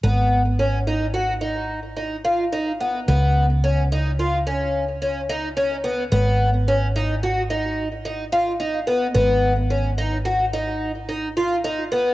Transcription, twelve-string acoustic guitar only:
X:1
M:11/8
L:1/8
Q:1/4=109
K:G#dor
V:1 name="Twelve-string acoustic guitar"
B,2 C D F D2 D E D B, | B,2 C D E C2 C D C B, | B,2 C D F D2 D E D B, | B,2 C D F D2 D E D B, |]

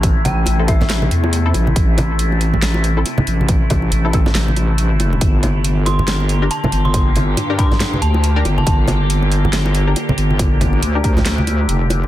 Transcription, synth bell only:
X:1
M:4/4
L:1/16
Q:"Swing 16ths" 1/4=139
K:Gdor
V:1 name="Synth bell"
z2 g3 z e4 z6 | z16 | z16 | z6 c'3 z3 a3 c'- |
c'2 z4 c'3 z a3 z2 a- | a3 z12 z | z16 |]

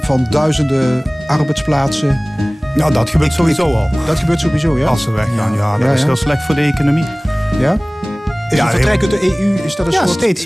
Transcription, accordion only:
X:1
M:2/4
L:1/8
Q:"Swing" 1/4=117
K:D#m
V:1 name="Accordion"
f f =e2 | d3 d | g g d2 | e3 d |
e d c2- | c2 A2 | [K:Ebm] g2 f2 | e2 A2 |
f2 =c2 | =d2 B2 |]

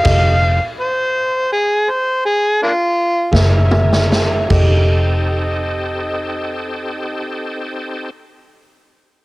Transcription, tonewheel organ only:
X:1
M:12/8
L:1/8
Q:3/8=50
K:Fmix
V:1 name="Tonewheel organ"
[CEGA]2 z6 z [_D_F_AB]3 | [B,_D=EG] [C_EGA]8- [CEGA]3 |]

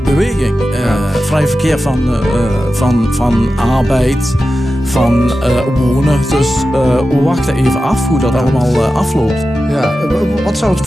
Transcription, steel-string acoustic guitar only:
X:1
M:4/4
L:1/8
Q:1/4=110
K:C
V:1 name="Steel-string acoustic guitar"
G, G D D G, G D D | G, G D D G, G D D | C, E G, C C, E G, c | C, E G, C C, E G, D, |
D, F A, D D, F A, A |]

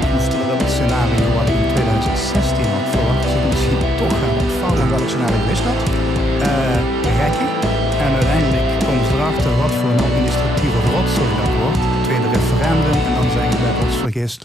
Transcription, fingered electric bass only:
X:1
M:4/4
L:1/8
Q:1/4=102
K:C
V:1 name="Fingered electric bass" clef=bass
C,, z C,,2 C,,4 | C,, z C,,2 C,,4 | A,,, z A,,,2 A,,,4 | A,,, z A,,,2 A,,,4 |
B,,, z B,,,2 B,,,4 | B,,, z B,,,2 B,,,4 |]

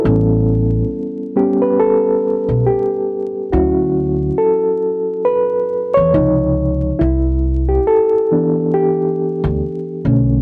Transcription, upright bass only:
X:1
M:4/4
L:1/16
Q:"Swing 16ths" 1/4=69
K:Amix
V:1 name="Upright bass" clef=bass
A,,,4 z6 z B,,, z4 | D,,4 z6 z E,, C,,4 | =C,,4 z6 z D,, z2 B,,,2 |]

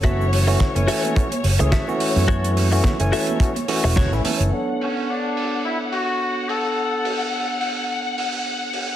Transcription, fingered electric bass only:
X:1
M:4/4
L:1/16
Q:"Swing 16ths" 1/4=107
K:Bdor
V:1 name="Fingered electric bass" clef=bass
F,,,4 z F,,, z4 F,,, C,, z3 F,,- | F,,4 z F,,, z4 z E,,,2 A,,, z F,,, | z16 | z16 |]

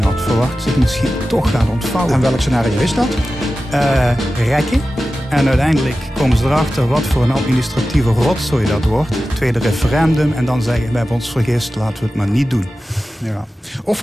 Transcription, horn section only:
X:1
M:4/4
L:1/8
Q:"Swing" 1/4=153
K:Bb
V:1 name="Horn section"
[CEA]2 [EAc]2 [EAc]3 [DFB]- | [DFB]6 z2 | z8 | z8 |
z8 | z8 | z8 | z8 |]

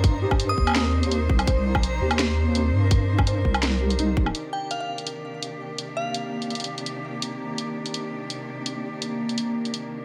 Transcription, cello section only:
X:1
M:4/4
L:1/8
Q:1/4=167
K:Cm
V:1 name="Cello section"
[C,DEc]8- | [C,DEc]8- | [C,DEc]8 | [C,E,DG]8- |
[C,E,DG]8- | [C,E,DG]8- | [C,E,DG]8 |]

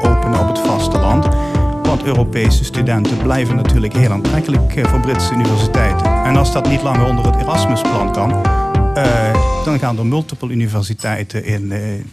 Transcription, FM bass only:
X:1
M:4/4
L:1/16
Q:1/4=100
K:F
V:1 name="FM bass" clef=bass
F,,, z F,, z2 F,,, z F,, F,,, z F,, z F,,, z F,,, z | C,, z C, z2 C,, z C, C,, z C, z C,, z C,, z | F,,, z F,, z2 F,,, z F,, F,,, z F,, z F,,, z G,,,2- | G,,, z G,, z2 G,,, z G,, G,,, z G,, z G,,, z F,,,2 |
z16 |]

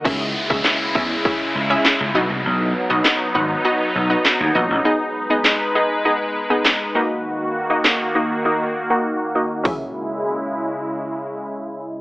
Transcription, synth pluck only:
X:1
M:4/4
L:1/16
Q:1/4=100
K:C#dor
V:1 name="Synth pluck"
[CEGe]2 z [CEGe]2 z [CEGe]2 [CEGe]2 z [CEGe]2 z [B,DFd]2- | [B,DFd]2 z [B,DFd]2 z [B,DFf]2 [B,DFd]2 z [B,DFd]2 z [B,DFd]2 | [B,DGd]2 z [B,DGd]2 z [B,DGd]2 [B,DGd]2 z [B,DGd]2 z [A,DFd]2- | [A,DFd]2 z [A,DFd]2 z [A,DFd]2 [A,DFd]2 z [A,DFf]2 z [A,DFd]2 |
[CEGe]16 |]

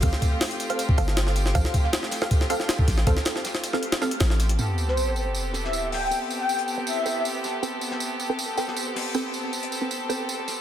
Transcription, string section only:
X:1
M:4/4
L:1/8
Q:1/4=158
K:Am
V:1 name="String section"
[A,CFG]8- | [A,CFG]8- | [A,CFG]8 | [B,CGA]8- |
[B,CGA]8- | [B,CGA]8- | [B,CGA]8 |]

